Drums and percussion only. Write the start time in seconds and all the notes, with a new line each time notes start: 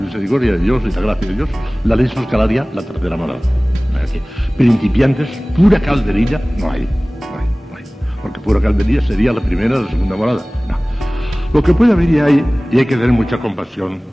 0.27 shaker
0.44 kick
0.91 shaker
1.22 snare
1.38 kick
1.53 shaker
1.85 kick
2.15 shaker
2.33 kick
2.79 shaker
2.96 kick
3.43 shaker
3.75 snare
4.07 shaker
4.38 kick
4.70 shaker
4.86 kick
5.33 shaker
5.49 kick
5.96 shaker
6.27 snare
6.44 kick
6.58 shaker
6.90 kick
7.22 shaker
7.38 kick
7.85 shaker
8.01 kick
8.49 shaker
8.80 snare
9.11 shaker
9.43 kick
9.75 shaker
9.91 kick
10.38 shaker
10.54 kick
11.01 shaker
11.32 snare
11.49 kick
11.65 shaker
11.95 kick
12.28 shaker
12.44 kick
12.90 shaker
13.07 kick